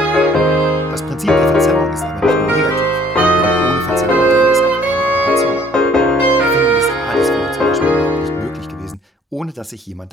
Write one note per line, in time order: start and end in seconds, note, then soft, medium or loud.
0.00 0.30 D#2 medium
0.00 0.30 D#3 medium
0.00 0.30 C#4 medium
0.00 0.30 F4 medium
0.00 0.33 G#4 loud
0.14 0.26 D#4 medium
0.14 0.26 F4 medium
0.14 0.26 G#4 medium
0.14 0.26 A#4 medium
0.14 0.26 C#5 medium
0.34 1.23 D#2 medium
0.34 1.24 D#3 medium
0.34 0.92 C4 medium
0.34 0.92 D#4 medium
0.34 1.24 D#4 medium
0.34 0.92 G#4 medium
0.34 1.24 G#4 medium
0.34 0.81 C5 medium
0.34 0.92 C5 medium
0.34 0.92 D#5 medium
1.28 2.17 D#2 medium
1.28 2.17 D#3 medium
1.28 1.49 D#4 loud
1.28 1.49 F4 medium
1.28 1.49 G4 medium
1.28 1.49 A#4 medium
1.28 1.49 C#5 loud
1.54 1.80 D#4 medium
1.54 1.80 F4 medium
1.54 1.80 G4 medium
1.54 1.80 A#4 medium
1.54 1.80 C#5 medium
1.75 2.00 A#5 medium
2.01 2.45 F5 medium
2.22 3.11 G#1 medium
2.22 3.11 G#2 medium
2.22 2.79 C4 medium
2.22 2.79 D#4 medium
2.22 2.79 G4 medium
2.22 2.79 G#4 medium
2.22 2.28 B4 medium
2.28 2.82 C5 loud
2.49 2.67 A#4 medium
2.70 3.12 D#4 medium
2.70 3.12 G4 medium
2.70 3.15 C5 loud
3.15 4.04 F1 medium
3.15 4.04 F2 medium
3.15 3.36 D#4 medium
3.15 3.36 F4 medium
3.15 3.36 F#4 medium
3.15 3.41 F#4 medium
3.15 3.36 A4 medium
3.15 3.41 A4 medium
3.15 3.36 C5 medium
3.15 3.40 D#5 loud
3.42 3.67 D#4 medium
3.42 3.67 F4 medium
3.42 3.67 F#4 medium
3.42 4.04 F#4 medium
3.42 4.04 A4 medium
3.42 3.67 A4 medium
3.42 3.68 C5 medium
3.42 3.85 D#5 loud
3.88 4.00 D#4 medium
3.88 4.00 F4 medium
3.88 4.00 F#4 medium
3.88 4.00 A4 medium
3.88 4.08 C5 medium
3.88 4.00 D#5 medium
4.08 5.91 A#1 medium
4.08 5.91 A#2 medium
4.08 4.66 C#4 medium
4.08 4.66 F4 medium
4.08 4.81 F4 medium
4.08 4.81 G#4 medium
4.08 4.66 G#4 medium
4.08 4.66 A#4 medium
4.08 4.66 C5 medium
4.08 4.78 C5 loud
4.82 5.71 F4 medium
4.82 5.71 G#4 medium
4.82 5.75 C#5 medium
5.27 5.53 C#4 medium
5.27 5.53 F4 medium
5.27 5.53 G#4 medium
5.27 5.53 A#4 medium
5.27 5.53 D#5 medium
5.74 5.86 C#4 medium
5.74 5.86 F4 medium
5.74 5.86 G#4 medium
5.74 5.86 A#4 medium
5.74 5.86 C5 medium
5.94 7.77 C#2 medium
5.94 7.77 C#3 medium
5.94 6.52 C#4 medium
5.94 6.52 D#4 medium
5.94 6.52 F4 medium
5.94 6.52 G#4 medium
5.94 6.52 C5 medium
6.20 6.39 C5 loud
6.40 7.30 D#4 medium
6.40 6.87 F4 medium
6.40 6.87 A#4 loud
6.88 7.77 C4 medium
6.88 7.77 F4 medium
6.88 7.80 G#4 loud
7.13 7.39 C#4 medium
7.13 7.39 D#4 medium
7.13 7.39 F4 medium
7.13 7.39 G#4 medium
7.13 7.39 A#4 medium
7.60 7.73 C#4 medium
7.60 7.73 D#4 medium
7.60 7.73 F4 medium
7.60 7.73 G#4 medium
7.60 7.73 C5 medium
7.80 8.94 D#2 medium
7.80 8.94 D#3 medium
7.80 8.38 C#4 medium
7.80 8.70 C#4 medium
7.80 8.38 D#4 medium
7.80 8.38 F4 medium
7.80 8.70 F4 medium
7.80 8.38 G#4 medium
7.80 8.25 G#4 medium
7.80 8.38 A#4 medium